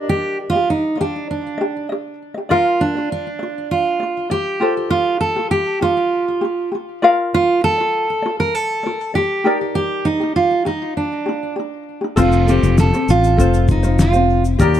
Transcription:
Already playing: G4 A#4 D5 D#5
0.09 G4
0.50 F4 D#5
0.56 G4
0.70 D#4
0.97 D4 G4 D#5
1.31 D4
1.58 G4 D#5
1.89 G4 D#5
2.34 G4 D#5
2.49 F4 A#4 D5 F5
2.81 D4
2.95 F4 D5
3.12 D4
3.39 F4 D5
3.71 F4
4.00 F4 D5
4.30 F4 G4 D5
4.60 F4 G4 A4 C5
4.90 F4
5.21 A4
5.36 F4 G4
5.51 G4
5.81 F4 G4
6.41 F4 G4
6.72 F4 G4
7.02 F4 A#4 D5 F5
7.34 F4
7.64 A4
7.77 F4 D5
8.22 F4 D5
8.40 A#4
8.55 A4
8.83 F4 D5
9.14 F4 G4 D5
9.44 D#4 G4 A#4 D5
9.75 G4
10.05 D#4
10.20 D#4 G4
10.36 F4
10.65 D#4 G4
10.97 D4
11.26 D#4 G4
11.56 D#4 G4
12.01 D#4 G4
12.16 F1 C4 F4 A4 C5, kick, crash, shaker
12.32 shaker
12.47 C4 F4 G4 A4 C5, shaker
12.63 F1, shaker
12.78 A4, snare, shaker
12.92 C4 C5, shaker
13.08 A1 F4, shaker
13.24 shaker
13.37 F1 C4 F4 A4 C5, kick, shaker
13.54 shaker
13.68 D#4, kick, shaker
13.83 C4 F4 C5, shaker
13.99 F4, snare, shaker
14.12 C4 C5, shaker
14.30 shaker
14.45 shaker
14.58 D#2 D#4 G4 A#4 D5, kick, shaker
14.74 shaker

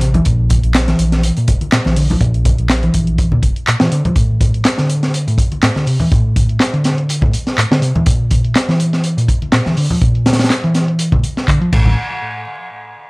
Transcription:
Already playing: A1
0.01 C3, closed hi-hat
0.14 E3, closed hi-hat, high conga, low conga
0.25 A#1 A#2, kick, closed hi-hat
0.50 kick, closed hi-hat, high conga
0.63 A#1, closed hi-hat
0.74 snare, clap, closed hi-hat
0.88 E3, snare, closed hi-hat
0.99 A#1, closed hi-hat
1.12 snare, closed hi-hat
1.23 closed hi-hat
1.37 A#2, closed hi-hat
1.48 F1, kick, closed hi-hat
1.61 closed hi-hat, high conga
1.72 A#2, snare, clap, closed hi-hat
1.85 A#1 E3, snare, high conga
1.96 D3, closed hi-hat, open hi-hat
2.10 F3, closed hi-hat, low conga
2.21 A#1 A#2, kick, closed hi-hat
2.34 closed hi-hat
2.45 kick, closed hi-hat, high conga
2.58 A#1, closed hi-hat
2.70 snare, clap, closed hi-hat
2.83 E3, closed hi-hat
2.94 A#1, kick, closed hi-hat
3.07 closed hi-hat
3.18 kick, closed hi-hat
3.32 A#2, high conga, low conga
3.43 F1, kick, closed hi-hat
3.56 closed hi-hat
3.67 A#2, clap, closed hi-hat
3.80 A#2 E3, snare
3.92 D3, closed hi-hat
4.05 F3, closed hi-hat, high conga, low conga
4.16 A2, kick, closed hi-hat
4.40 kick, closed hi-hat, high conga
4.54 closed hi-hat
4.65 snare, clap, closed hi-hat
4.78 D3, snare, closed hi-hat
4.90 closed hi-hat
5.03 snare, closed hi-hat
5.14 closed hi-hat
5.27 A2, closed hi-hat
5.38 kick, closed hi-hat
5.52 closed hi-hat, high conga
5.62 A2, snare, clap, closed hi-hat
5.76 D3, snare, high conga
5.87 C3, closed hi-hat, open hi-hat
6.00 E3, closed hi-hat, low conga
6.11 A2, kick, closed hi-hat
6.36 kick, closed hi-hat, high conga
6.49 closed hi-hat
6.60 snare, clap, closed hi-hat
6.73 D3, closed hi-hat
6.84 snare, closed hi-hat
6.98 closed hi-hat
7.09 closed hi-hat
7.21 A2, kick, high conga, low conga
7.33 closed hi-hat
7.47 snare, closed hi-hat
7.58 A2, clap, closed hi-hat
7.71 D3, snare
7.82 C3, closed hi-hat
7.95 E3, closed hi-hat, high conga, low conga
8.06 A#2, kick, closed hi-hat
8.31 kick, closed hi-hat, high conga
8.44 closed hi-hat
8.55 snare, clap, closed hi-hat
8.68 E3, snare, closed hi-hat
8.80 closed hi-hat
8.93 snare, closed hi-hat
9.04 closed hi-hat
9.17 A#2, closed hi-hat
9.28 kick, closed hi-hat
9.42 closed hi-hat, high conga
9.52 A#2, snare, clap, closed hi-hat
9.66 E3, snare, high conga
9.77 D3, closed hi-hat, open hi-hat
9.90 F3, closed hi-hat, low conga
10.01 A#2, kick, closed hi-hat
10.15 closed hi-hat
10.26 snare, closed hi-hat, high conga
10.33 snare, closed hi-hat
10.39 snare, closed hi-hat
10.44 snare, closed hi-hat
10.50 snare, clap, closed hi-hat
10.64 E3, closed hi-hat
10.74 snare, closed hi-hat
10.88 closed hi-hat
10.99 closed hi-hat
11.12 A#2, kick, closed hi-hat, high conga, low conga
11.23 closed hi-hat
11.37 snare, closed hi-hat
11.48 D3, kick, clap, closed hi-hat
11.61 F3, closed hi-hat
11.72 A1 A2, kick, crash
11.86 high conga, low conga

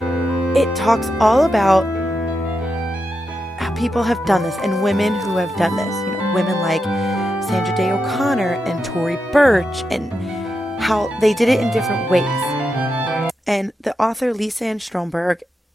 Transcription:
Already playing: F2 A3 C4 B4 C5
0.00 F4
0.29 C5
0.62 A3 C4 F4
0.79 A4
0.94 D2 G4
1.28 A#3 F4
1.43 F4
1.60 E2 E4 E5
1.94 A3 B3 E4
2.27 E5
2.45 F5
2.61 A3 B3 E4 G5
2.94 G#5
3.12 A5
3.27 G#3 B3 E4 G#5
3.59 E2 G4
3.76 A4
3.92 B3 E4 B4
4.25 E3 C5 G5
4.42 D5
4.57 B3 E4 C5
4.90 F#2 B4 A5
5.23 A3 D4 A4
5.55 G2 G4 B5
5.71 A4
5.87 D4 G4 B4
6.19 G3 C5 A5
6.35 D5
6.51 D4 G4 C5
6.83 G2 B4 G5
7.15 D4 F4 G4
7.47 A2 A4 F#5
7.80 A3 C4 E4
7.97 G4
8.12 B2 F#4 E5
8.46 B3 E4
8.62 E4
8.77 B2 D#4 D#5
9.11 B3 F#4
9.29 F#4
9.43 E2 F#4 E5
9.78 B3 E4
10.11 F#2 E4 E5
10.28 F#5
10.44 B3 E4 G5
10.78 D2 A5
10.96 B5
11.11 B3 E4 A5
11.43 A2 C5 E5
11.62 F5
11.76 B2 A3 C4 E4 G5
12.09 C3 A5
12.27 B5
12.41 D3 A3 C4 E4 A5
12.59 F5
12.74 C3 E5 G5
12.91 A5
13.06 E3 C4 E4 G5
13.23 F5

